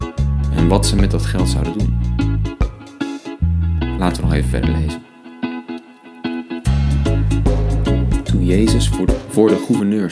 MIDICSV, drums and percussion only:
0, 0, Header, 1, 2, 480
1, 0, Start_track
1, 0, Tempo, 809717
1, 106, Time_signature, 4, 2, 24, 8
1, 5811, End_track
2, 0, Start_track
2, 0, Title_t, "Drums"
2, 9, Note_on_c, 9, 42, 51
2, 68, Note_off_c, 9, 42, 0
2, 105, Note_on_c, 9, 42, 79
2, 164, Note_off_c, 9, 42, 0
2, 259, Note_on_c, 9, 42, 46
2, 318, Note_off_c, 9, 42, 0
2, 348, Note_on_c, 9, 42, 73
2, 407, Note_off_c, 9, 42, 0
2, 499, Note_on_c, 9, 42, 53
2, 559, Note_off_c, 9, 42, 0
2, 585, Note_on_c, 9, 36, 102
2, 590, Note_on_c, 9, 42, 87
2, 591, Note_on_c, 9, 37, 105
2, 644, Note_off_c, 9, 36, 0
2, 650, Note_off_c, 9, 37, 0
2, 650, Note_off_c, 9, 42, 0
2, 734, Note_on_c, 9, 42, 49
2, 793, Note_off_c, 9, 42, 0
2, 822, Note_on_c, 9, 42, 69
2, 881, Note_off_c, 9, 42, 0
2, 976, Note_on_c, 9, 42, 61
2, 1035, Note_off_c, 9, 42, 0
2, 1065, Note_on_c, 9, 42, 89
2, 1124, Note_off_c, 9, 42, 0
2, 1210, Note_on_c, 9, 42, 34
2, 1270, Note_off_c, 9, 42, 0
2, 1310, Note_on_c, 9, 42, 77
2, 1369, Note_off_c, 9, 42, 0
2, 1456, Note_on_c, 9, 42, 51
2, 1515, Note_off_c, 9, 42, 0
2, 1546, Note_on_c, 9, 36, 101
2, 1552, Note_on_c, 9, 37, 96
2, 1553, Note_on_c, 9, 42, 85
2, 1605, Note_off_c, 9, 36, 0
2, 1612, Note_off_c, 9, 37, 0
2, 1612, Note_off_c, 9, 42, 0
2, 1699, Note_on_c, 9, 42, 44
2, 1758, Note_off_c, 9, 42, 0
2, 1784, Note_on_c, 9, 46, 69
2, 1843, Note_off_c, 9, 46, 0
2, 1929, Note_on_c, 9, 42, 46
2, 1988, Note_off_c, 9, 42, 0
2, 3942, Note_on_c, 9, 69, 75
2, 3943, Note_on_c, 9, 49, 91
2, 4002, Note_off_c, 9, 49, 0
2, 4002, Note_off_c, 9, 69, 0
2, 4093, Note_on_c, 9, 42, 47
2, 4097, Note_on_c, 9, 69, 54
2, 4152, Note_off_c, 9, 42, 0
2, 4156, Note_off_c, 9, 69, 0
2, 4182, Note_on_c, 9, 42, 70
2, 4190, Note_on_c, 9, 69, 53
2, 4241, Note_off_c, 9, 42, 0
2, 4249, Note_off_c, 9, 69, 0
2, 4332, Note_on_c, 9, 69, 66
2, 4333, Note_on_c, 9, 42, 58
2, 4391, Note_off_c, 9, 69, 0
2, 4393, Note_off_c, 9, 42, 0
2, 4421, Note_on_c, 9, 36, 103
2, 4424, Note_on_c, 9, 38, 120
2, 4424, Note_on_c, 9, 42, 84
2, 4425, Note_on_c, 9, 69, 64
2, 4480, Note_off_c, 9, 36, 0
2, 4483, Note_off_c, 9, 38, 0
2, 4483, Note_off_c, 9, 42, 0
2, 4484, Note_off_c, 9, 69, 0
2, 4565, Note_on_c, 9, 42, 55
2, 4575, Note_on_c, 9, 69, 61
2, 4624, Note_off_c, 9, 42, 0
2, 4634, Note_off_c, 9, 69, 0
2, 4654, Note_on_c, 9, 42, 70
2, 4668, Note_on_c, 9, 69, 49
2, 4713, Note_off_c, 9, 42, 0
2, 4727, Note_off_c, 9, 69, 0
2, 4810, Note_on_c, 9, 42, 58
2, 4812, Note_on_c, 9, 36, 74
2, 4824, Note_on_c, 9, 69, 73
2, 4870, Note_off_c, 9, 42, 0
2, 4871, Note_off_c, 9, 36, 0
2, 4883, Note_off_c, 9, 69, 0
2, 4898, Note_on_c, 9, 42, 86
2, 4907, Note_on_c, 9, 69, 66
2, 4957, Note_off_c, 9, 42, 0
2, 4966, Note_off_c, 9, 69, 0
2, 5044, Note_on_c, 9, 42, 41
2, 5057, Note_on_c, 9, 69, 48
2, 5104, Note_off_c, 9, 42, 0
2, 5116, Note_off_c, 9, 69, 0
2, 5147, Note_on_c, 9, 42, 76
2, 5147, Note_on_c, 9, 69, 55
2, 5206, Note_off_c, 9, 69, 0
2, 5207, Note_off_c, 9, 42, 0
2, 5292, Note_on_c, 9, 42, 50
2, 5297, Note_on_c, 9, 69, 68
2, 5351, Note_off_c, 9, 42, 0
2, 5357, Note_off_c, 9, 69, 0
2, 5384, Note_on_c, 9, 36, 114
2, 5387, Note_on_c, 9, 38, 104
2, 5388, Note_on_c, 9, 42, 86
2, 5389, Note_on_c, 9, 69, 77
2, 5443, Note_off_c, 9, 36, 0
2, 5447, Note_off_c, 9, 38, 0
2, 5447, Note_off_c, 9, 42, 0
2, 5448, Note_off_c, 9, 69, 0
2, 5533, Note_on_c, 9, 69, 50
2, 5535, Note_on_c, 9, 42, 46
2, 5592, Note_off_c, 9, 69, 0
2, 5595, Note_off_c, 9, 42, 0
2, 5626, Note_on_c, 9, 46, 76
2, 5629, Note_on_c, 9, 69, 54
2, 5685, Note_off_c, 9, 46, 0
2, 5688, Note_off_c, 9, 69, 0
2, 5769, Note_on_c, 9, 69, 82
2, 5770, Note_on_c, 9, 42, 53
2, 5811, Note_off_c, 9, 42, 0
2, 5811, Note_off_c, 9, 69, 0
2, 5811, End_track
0, 0, End_of_file